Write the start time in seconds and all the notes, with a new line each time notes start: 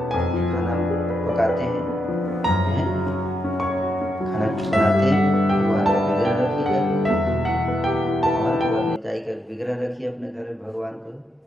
Already playing: E2 B2 B3 C#4 G4 B4 C#5 G5 A5
0.11 F2 G#5
0.33 F3
0.53 B3
0.72 D4
0.90 G#4
1.10 B4
1.29 D5
1.49 B4
1.67 D4
1.88 B3
2.08 F3
2.28 B3
2.44 F#2 A#5
2.66 C#3
2.86 F#3
3.06 C#4
3.24 F#4
3.44 C#4
3.60 C#5 C#6
3.82 F#4
4.01 C#4
4.20 F#3
4.39 C#3
4.57 F#3
4.73 G2 E5
4.95 G3
5.12 D3 F#5
5.33 B3
5.49 G4 G5
5.70 D4
5.86 B4 A5
6.08 D4
6.25 B3 G5
6.49 D3
6.66 G3 F#5
6.89 D3
7.05 E2 E5
7.27 B2
7.45 E3 F#5
7.68 B3
7.84 G4 G5
8.07 E4
8.23 B4 A5
8.46 E4
8.61 B3 G5
8.84 E3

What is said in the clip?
खाना पकाते हैं हैं? खाना बनाते भगवान का विग्रह रखिए घर में। और गौरनीताई का विग्रह रखिए अपने घर में, भगवान को